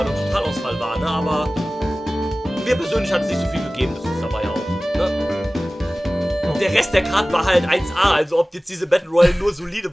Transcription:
0.06 G1 A3 D4 G4 B4 D5, kick, crash
0.21 closed hi-hat
0.32 kick, closed hi-hat
0.45 F1 A3 D4 G4 C5 D5, closed hi-hat
0.56 muted slap bass stroke, snare, closed hi-hat
0.70 B1, closed hi-hat
0.82 B4, closed hi-hat
0.95 F1, kick, closed hi-hat
1.07 G4 A4 B4, closed hi-hat
1.21 A3 D4 G4 B4, closed hi-hat
1.30 B1, closed hi-hat
1.45 kick, closed hi-hat
1.56 A1 A3 D4 G4 A4 D5, snare, closed hi-hat
1.71 closed hi-hat
1.80 D2 A3 D4 G4 C5, kick, open hi-hat
1.96 closed hi-hat
2.06 D2 A4, closed hi-hat
2.21 snare
2.31 kick, closed hi-hat
2.44 C2 A3 D4 G4 C5 D5, closed hi-hat
2.56 muted slap bass stroke, snare, closed hi-hat
2.70 F2, closed hi-hat
2.82 D5, muted slap bass stroke, open hi-hat
2.95 C2, kick
3.06 G4 A4 D5, closed hi-hat
3.20 A3 D4 G4 D5
3.31 F2 E5, closed hi-hat
3.45 kick, closed hi-hat
3.55 B1 A3 D4 G4 C5, snare, closed hi-hat
3.70 closed hi-hat
3.80 E2 A3 D4 G4 B4, kick, open hi-hat
3.95 closed hi-hat
4.04 E2 B4, closed hi-hat
4.20 closed hi-hat
4.31 kick, closed hi-hat
4.43 D2 A3 D4 G4 D5, closed hi-hat
4.56 snare, closed hi-hat
4.67 G2, closed hi-hat
4.79 D5, muted slap bass stroke, closed hi-hat
4.94 D2, kick, closed hi-hat
5.05 G4 B4, closed hi-hat
5.18 A3 D4 G4 B4, closed hi-hat
5.29 G2, closed hi-hat
5.44 kick, closed hi-hat
5.55 E2 A3 D4 G4 B4, snare, closed hi-hat
5.69 snare, closed hi-hat
5.80 E2 D5, kick, open hi-hat
5.94 snare, closed hi-hat
6.04 F2 A3 D4 G4 B4, kick, closed hi-hat
6.20 snare
6.30 kick, closed hi-hat
6.43 D2 A3 D4 G4 B4, closed hi-hat
6.55 snare, closed hi-hat
6.68 A2, closed hi-hat
6.79 F5, muted slap bass stroke, open hi-hat
6.93 D2, kick, snare, closed hi-hat
7.03 G4 A4 F5, closed hi-hat
7.17 A3 D4 G4 A4
7.29 A2, closed hi-hat
7.43 kick, closed hi-hat
7.52 F2 A3 D4 G4 B4 G5, snare, closed hi-hat
7.69 closed hi-hat
7.77 D2 B4, kick, open hi-hat
7.93 closed hi-hat
8.04 G2 A3 D4 G4 B4, kick, closed hi-hat

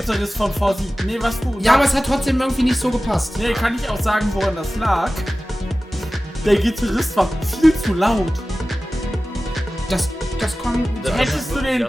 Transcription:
Already playing: F#3 D#4 F#4
0.03 D#1, closed hi-hat
0.14 kick, cross-stick, clap, closed hi-hat
0.24 D#3, closed hi-hat
0.32 D#1 A#3 A#4, open hi-hat
0.46 D#1 C#3, cross-stick, closed hi-hat
0.56 D#3, kick, closed hi-hat
0.67 A#3, cross-stick, closed hi-hat
0.78 D#1 D#3, open hi-hat
0.89 D#1, closed hi-hat
0.99 kick, cross-stick, clap, closed hi-hat
1.10 D#3, closed hi-hat
1.21 D#1 A#3, cross-stick, open hi-hat
1.31 D#1, closed hi-hat
1.42 D#3, kick, closed hi-hat
1.53 cross-stick, closed hi-hat
1.64 D#1 E3, open hi-hat
1.74 A#1 D#3, cross-stick, closed hi-hat
1.85 D#4, kick, clap, closed hi-hat
1.96 D#3, closed hi-hat
2.06 D#1 C#3, cross-stick, open hi-hat
2.17 D#1 F#3, closed hi-hat
2.28 D#3, kick, cross-stick, closed hi-hat
2.39 closed hi-hat
2.49 D#1 E3, open hi-hat
2.60 D#1 E4, cross-stick, closed hi-hat
2.71 kick, clap, closed hi-hat
2.81 D#3, cross-stick, closed hi-hat
2.92 D#1 C#3, open hi-hat
3.03 D#1 D#3, closed hi-hat
3.14 D#3, kick, cross-stick, closed hi-hat
3.24 closed hi-hat
3.35 D#1 D#3, cross-stick, open hi-hat
3.46 D#1, closed hi-hat
3.56 kick, clap, closed hi-hat
3.67 D#3, cross-stick, closed hi-hat
3.78 D#1 A#3, open hi-hat
3.89 D#1 C#3, cross-stick, closed hi-hat
3.99 D#3, kick, closed hi-hat
4.10 A#3, closed hi-hat
4.21 D#1 D#3, cross-stick, open hi-hat
4.31 D#1, closed hi-hat
4.42 kick, cross-stick, clap, closed hi-hat
4.53 D#3, closed hi-hat
4.64 D#1 A#3, open hi-hat
4.74 D#1, cross-stick, closed hi-hat
4.85 D#3, kick, closed hi-hat
4.96 cross-stick, closed hi-hat
5.06 D#1 E3, open hi-hat
5.17 A#1 D#3, closed hi-hat
5.28 D#4, kick, cross-stick, clap, closed hi-hat
5.39 D#3, closed hi-hat
5.49 D#1 C#3, cross-stick, open hi-hat
5.60 D#1 F#3, closed hi-hat
5.71 D#3, kick, closed hi-hat
5.82 cross-stick, closed hi-hat
5.92 C#2 E3, open hi-hat
6.03 C#2 D#3, cross-stick, closed hi-hat
6.14 kick, clap, closed hi-hat
6.24 D#3, closed hi-hat
6.35 D#1 D#3, cross-stick, open hi-hat
6.46 D#1 D#4, closed hi-hat
6.56 E3 E4 B4, kick, closed hi-hat
6.65 E4 B4, closed hi-hat
6.78 E1 E3 B4, cross-stick, open hi-hat
6.89 E1 E4, closed hi-hat
6.99 E4, kick, cross-stick, clap, closed hi-hat
7.08 E3 B4 B5, closed hi-hat
7.21 E1 B3 E4, open hi-hat
7.31 E1 D#3 E4, cross-stick, closed hi-hat
7.42 E3 G#4, kick, closed hi-hat
7.53 B3 E4, cross-stick, closed hi-hat
7.64 E1 E3 E4, open hi-hat
7.74 E1 B4, closed hi-hat
7.85 kick, cross-stick, clap, closed hi-hat
7.96 E3, closed hi-hat
8.06 E1 B3, cross-stick, open hi-hat
8.17 E1, closed hi-hat
8.28 E3 B4, kick, closed hi-hat
8.39 B3, cross-stick, closed hi-hat
8.49 E1 F#3 G#4, open hi-hat
8.60 B1 E3 B3, cross-stick, closed hi-hat
8.71 B3 E4, kick, clap, closed hi-hat
8.81 E3 G#4, closed hi-hat
8.92 E1 D#3 B3, cross-stick, open hi-hat
9.03 E1 G#3 B3, closed hi-hat
9.14 E3 F#4, kick, cross-stick, closed hi-hat
9.24 B3, closed hi-hat
9.35 E1 F#3 B3, open hi-hat
9.46 E1 F#4 B4, cross-stick, closed hi-hat
9.56 kick, clap, closed hi-hat
9.67 E3, cross-stick, closed hi-hat
9.78 E1 D#3, open hi-hat
9.89 E1 E3, closed hi-hat
9.99 E3 B4, kick, cross-stick, closed hi-hat
10.10 E4, closed hi-hat
10.21 E1 E3 B4, cross-stick, open hi-hat
10.31 E1 E4, closed hi-hat
10.42 E4, kick, clap, closed hi-hat
10.53 E3 B4, cross-stick, closed hi-hat
10.64 E1 B3 E4, open hi-hat
10.74 E1 D#3 E4, cross-stick, closed hi-hat
10.85 E3 G#4, kick, closed hi-hat
10.96 B3 E4, closed hi-hat
11.06 E1 E3 E4, cross-stick, open hi-hat
11.17 E1 B4, closed hi-hat
11.28 kick, cross-stick, clap, closed hi-hat
11.39 E3, closed hi-hat
11.49 E1 B3, open hi-hat
11.60 E1, cross-stick, closed hi-hat

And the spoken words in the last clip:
Gitarrist von Fozzy. Nee, was du. Ja, aber es hat trotzdem irgendwie nicht so gepasst. Nee, kann ich auch sagen, woran das lag. Der Gitarrist war viel zu laut. Das, das kann gut sein. Hättest du den ja.